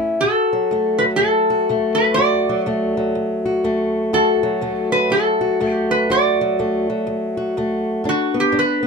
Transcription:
Already playing: A2 A3 C#4 E4
0.21 D2 F#4 A4
0.53 F#3
0.71 D2 A3
0.98 F#3 B4
1.16 D2 A4
1.50 F#4
1.69 D2 A3
1.95 B4
2.14 D2 F#4 D5
2.49 F#3
2.66 D2 A3
2.97 F#3
3.15 D2
3.46 F#4
3.64 D2 A3
4.13 D2 F#4 A4
4.43 F#3
4.61 D2 A3
4.92 F#3 B4
5.10 D2 A4
5.41 F#4
5.60 D2 A3
5.72 G4
5.91 B4
6.10 D2 F#4 D5
6.41 F#3
6.59 D2 A3
6.90 F#3
7.07 D2
7.37 F#4
7.57 D2 A3
8.04 G2 D4
8.09 F#4
8.34 B3
8.40 G4
8.52 G2 D4
8.59 B4
8.83 B3

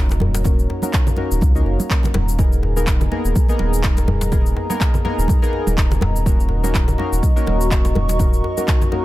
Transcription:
Already playing: D#1 A#3 C#4 D#4 F#4 A#4 C#5 D#5 A#5
0.09 muted conga, djembe slap, shaker
0.20 high conga, djembe tone, djembe bass
0.34 djembe slap, high conga, shaker
0.44 A#3 C#4 D#4 F#4 A#4 F5, kick, muted conga, low conga, shaker
0.59 shaker
0.70 djembe tone
0.82 A#3 C#4 D#4 F#4 A#4, muted conga, high conga, shaker
0.93 kick, clap, shaker
1.07 djembe tone, low conga, shaker
1.16 A#3 C#4 D#4 F#4 A#4, muted conga, djembe tone
1.32 D#1, shaker
1.41 C#2, kick, high conga, djembe tone, shaker
1.55 A#3 C#4 D#4 F#4 A#4, muted conga, shaker
1.66 F#1, djembe tone
1.80 high conga, shaker
1.90 A#3 C#4 D#4 F#4 A#4, kick, clap, shaker
2.03 muted conga, djembe slap, high conga, low conga, shaker
2.14 D#1, djembe slap, high conga, djembe bass
2.29 shaker
2.38 A#3 B3 D#4 G#4 A#4 D#5, kick, muted conga, low conga, shaker
2.52 shaker
2.63 djembe tone
2.76 A#3 B3 D#4 G#4 A#4, muted conga, high conga, shaker
2.87 kick, clap, shaker
3.01 djembe tone, low conga, shaker
3.12 A#3 B3 D#4 G#4 A#4, muted conga, djembe tone
3.25 D#1, shaker
3.36 kick, high conga, shaker
3.48 A#3 B3 D#4 G#4 A#4, muted conga, shaker
3.59 D#1, djembe slap, high conga, djembe tone
3.73 shaker
3.83 A#3 B3 D#4 G#4 A#4, kick, clap, shaker
3.97 muted conga, djembe slap, shaker
4.08 high conga, djembe tone, djembe bass
4.21 djembe slap, high conga, shaker
4.32 A#3 B3 D#4 G#4 A#4, kick, muted conga, low conga, shaker
4.46 shaker
4.57 djembe tone
4.70 A#3 B3 D#4 G#4 A#4, muted conga, high conga, shaker
4.81 kick, clap, shaker
4.94 djembe tone, low conga, shaker
5.04 A#3 B3 D#4 G#4 A#4, muted conga, djembe tone
5.18 D#1, shaker
5.28 kick, high conga, djembe tone, shaker
5.42 A#3 B3 D#4 G#4 A#4, muted conga, shaker
5.53 djembe tone
5.67 D#1, high conga, shaker
5.77 A#3 B3 D#4 G#4 A#4, kick, clap, shaker
5.91 djembe slap, muted conga, high conga, low conga, shaker
6.01 D#1, djembe slap, high conga, djembe bass
6.16 shaker
6.26 A#3 C#4 D#4 F#4 A#4 C#6, kick, muted conga, low conga, shaker
6.40 shaker
6.49 djembe tone
6.63 A#3 C#4 D#4 F#4 A#4, muted conga, high conga, shaker
6.75 kick, clap, shaker
6.88 djembe tone, low conga, shaker
6.98 A#3 C#4 D#4 F#4 A#4, muted conga, djembe tone
7.12 D#1, shaker
7.23 kick, high conga, shaker
7.36 A#3 C#4 D#4 F#4 A#4, muted conga, shaker
7.47 D#1, djembe slap, djembe tone, high conga
7.61 shaker
7.71 A#3 C#4 D#4 F#4 A#4, kick, clap, shaker
7.85 muted conga, djembe slap, shaker
7.95 djembe tone, high conga, djembe bass
8.09 djembe slap, high conga, shaker
8.19 A#3 C#4 D#4 F#4 A#4, kick, muted conga, low conga, shaker
8.33 shaker
8.44 djembe tone
8.57 A#3 C#4 D#4 F#4 A#4, muted conga, high conga, shaker
8.68 kick, clap, shaker
8.81 djembe tone, low conga, shaker
8.92 A#3 C#4 D#4 F#4 A#4, muted conga, djembe tone

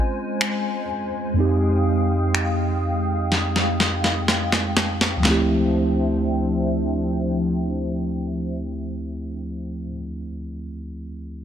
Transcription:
Already playing: G#3 C4 C#4 F4 C5 G#5
0.41 finger snap
1.34 F2 G#3 C4 F5 G5 D#6
1.39 D#4 G4
2.35 finger snap
3.32 snare
3.56 snare
3.80 snare
4.04 snare
4.28 snare
4.52 snare
4.77 snare
5.01 snare
5.17 D2 F3
5.23 F3 A3 C4 D4 C5 E5 G5, snare, clap
5.28 E4 G4

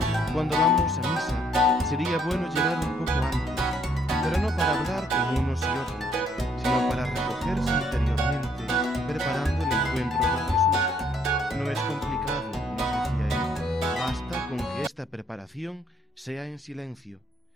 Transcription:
Already playing: E2
0.01 A1 E3 A3 C#4 E4 C#5 A5
0.14 C#4 E4 G5
0.27 B1 B2
0.52 F#3 B3 D#4 F#4 D#5 A5 B5
0.67 D#4 F#4
0.78 F#2
1.03 F#3 B3 D#4 F#4 D#5 B5
1.16 D#4 F#4 G5
1.28 B1 B2
1.53 F#3 B3 D#4 F#4 D#5 A5 B5
1.69 D#4 F#4
1.80 F#2 G#2
2.05 F#2 B3 F#4 D#5 B5
2.19 G5
2.31 E2
2.55 E3 G#3 B3 E4 B4 G#5
2.70 B3 E4
2.82 D#2 G#2
3.06 C#2 A2 B3 E4 B4 G#5
3.22 A#5
3.32 B1 B2 B5
3.47 D#5
3.57 B1 B2 D#3 C#4 F#4 D#5 F#5 B5
3.71 C#4 F#4 B5
3.83 C#2 F#2 C#6
3.96 B5
4.09 D#2 B2 D#3 C#4 F#4 D#5 A5 B5
4.23 C#4 F#4 G5
4.34 E2 G#5
4.48 F#5
4.58 E3 G#3 B3 E4 B4 G#5
4.73 B3 E4 A5
4.85 B1 B2 G#5
4.98 E5
5.10 E3 G#3 B3 E4 B4 G#5
5.36 E2
5.61 E3 G#3 B3 E4 B4 G#5
5.76 B3 E4 G5
5.86 B1 G#2 G#5
6.01 A5
6.12 A2 B3 E4 B4 G#5
6.26 E5
6.38 B1 B2 D#5
6.64 F#3 B3 D#4 F#4 D#5 B5
6.79 C#5
6.90 F#1 F#2 B4
7.05 G#4
7.15 F#3 B3 D#4 F#4 A4 D#5 B5
7.30 D#4 F#4 B4
7.41 F#1 F#2 A#4
7.57 B4
7.66 F#3 A#3 C#4 F#4 C#5 F#5
7.81 C#4 F#4 D5
7.92 C#2 G#2 C#5
8.06 F#4
8.17 A#2 A#3 F#4 C#5 F#5
8.32 C#5
8.43 B1 B2 B4
8.58 A4
8.68 E3 B3 E4 F#4 B4 C#5 F#5
8.83 E4 F#4 E5
8.95 B1 B2 D#5
9.09 E5
9.19 F#3 B3 D#4 F#4 D#5 F#5 B5
9.33 D#4 F#4 G5
9.45 E2 G#5
9.60 A5
9.71 C#2 E3 G#3 B3 E4 B4 G#5 B5
9.85 B3 E4 C6
9.96 D#2 B2 B5
10.11 A5
10.21 E2 E3 G#3 B3 E4 B4 G#5 B5
10.36 B3 E4 G#5
10.48 F#2 A5
10.72 F#3 A3 C#4 F#4 C#5 F#5
10.88 C#4 F#4 G#5
10.99 C#2 F#2 F#5
11.14 E5
11.24 G#2 A3 F#4 C#5 F#5 G#5
11.39 F#5
11.50 A1 A2 E5
11.65 D#5
11.75 E3 A3 B3 E4 B4 C#5 A5
11.90 B3 E4 B4
12.01 E1 G#2 A4
12.27 A2 A3 E4 B4 A5
12.53 B1 B2 D#5
12.78 B1 F#3 B3 D#4 F#4 D#5 B5
12.93 F#5
13.04 C#2 F#2
13.30 D#2 F#3 B3 D#4 F#4 D#5 B5
13.44 D#4 F#4
13.55 E2 B4 G#5
13.81 E3 G#3 B3 F#4 E5 G#5
13.96 B3 F#4 D#5 B5
14.07 B1 B2
14.33 E2 B3 F#4 E5 G#5
14.58 F#2 C#5 G#5
14.84 F#3

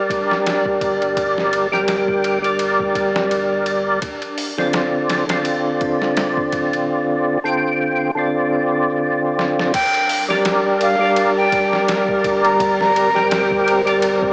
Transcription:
Already playing: G3 D4 G4 A#4 D5
0.10 kick, ride
0.31 snare
0.46 snare, ride
0.66 kick
0.81 G1, kick, ride
1.02 G1, ride
1.17 kick, ride
1.38 snare
1.53 ride
1.72 G1 G3 G4 A#4 G5, snare
1.88 snare, ride
2.08 kick
2.24 ride
2.42 G3 G4 A#4 D5, ride
2.59 ride
2.80 kick
2.95 G1, kick, ride
3.16 snare
3.31 ride
3.66 ride
4.02 kick, ride
4.22 ride
4.38 open hi-hat
4.58 D3 C4 F4 D5, snare
4.73 snare, ride
5.09 snare, ride
5.27 D3 C4 F4, snare, ride
5.31 D5
5.45 ride
5.81 kick, ride
6.02 snare
6.17 snare, ride
6.37 kick
6.52 D1, kick, ride
6.73 D1, ride
7.44 D3 C4 F4 G5
8.15 D3 C4 F4 D5
9.39 snare
9.59 snare
9.74 G3 D4 A#4 G5, kick, crash, ride
9.94 ride
10.09 open hi-hat
10.29 G3 G4 A#4 D5, snare
10.45 snare, ride
10.81 F5, ride
10.99 G3 G4 A#4
11.03 D5
11.16 ride
11.37 G5
11.52 kick, ride
11.73 snare
11.88 snare, ride
12.08 kick
12.24 G1, kick, ride
12.44 G1 A#5, ride
12.59 C4, kick, ride
12.81 A#5, snare
12.96 ride
13.14 G1 G3 G4 A#4 G5, snare
13.31 snare, ride
13.51 kick
13.68 ride
13.86 G3 G4 A#4 D5, ride
14.03 ride
14.23 kick

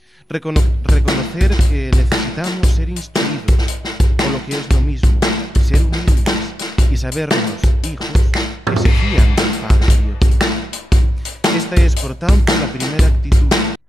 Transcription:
0.56 kick, closed hi-hat
0.89 kick, closed hi-hat
1.08 finger snap, snare, closed hi-hat
1.41 kick, closed hi-hat
1.51 snare
1.59 kick, closed hi-hat
1.93 kick, closed hi-hat
2.12 finger snap, snare, closed hi-hat
2.44 snare, closed hi-hat
2.63 kick, closed hi-hat
2.96 closed hi-hat
3.15 finger snap, snare, closed hi-hat
3.48 kick, closed hi-hat
3.58 snare
3.68 closed hi-hat
3.84 snare
4.00 kick, closed hi-hat
4.19 finger snap, snare, closed hi-hat
4.51 snare, closed hi-hat
4.70 kick, closed hi-hat
5.03 kick, closed hi-hat
5.22 finger snap, snare, closed hi-hat
5.55 kick, closed hi-hat
5.74 kick, closed hi-hat
5.92 snare
6.08 kick, closed hi-hat
6.17 closed hi-hat
6.26 finger snap, snare, closed hi-hat
6.59 snare, closed hi-hat
6.78 kick, closed hi-hat
7.12 closed hi-hat
7.30 finger snap, snare, closed hi-hat
7.47 closed hi-hat
7.63 kick, closed hi-hat
7.83 closed hi-hat
8.00 snare
8.15 kick, closed hi-hat
8.34 finger snap, snare
8.67 mid tom
8.76 floor tom
8.85 kick, crash
9.18 kick, closed hi-hat
9.37 finger snap, snare, closed hi-hat
9.53 closed hi-hat
9.70 kick, closed hi-hat
9.81 snare
9.88 kick, closed hi-hat
10.22 kick, closed hi-hat
10.31 closed hi-hat
10.41 finger snap, snare, closed hi-hat
10.73 closed hi-hat
10.92 kick, closed hi-hat
11.25 closed hi-hat
11.44 finger snap, snare, closed hi-hat
11.60 closed hi-hat
11.76 kick, closed hi-hat
11.96 closed hi-hat
12.29 kick, closed hi-hat
12.47 finger snap, snare, closed hi-hat
12.80 snare, closed hi-hat
12.99 kick, closed hi-hat
13.32 kick, closed hi-hat
13.51 finger snap, snare, closed hi-hat

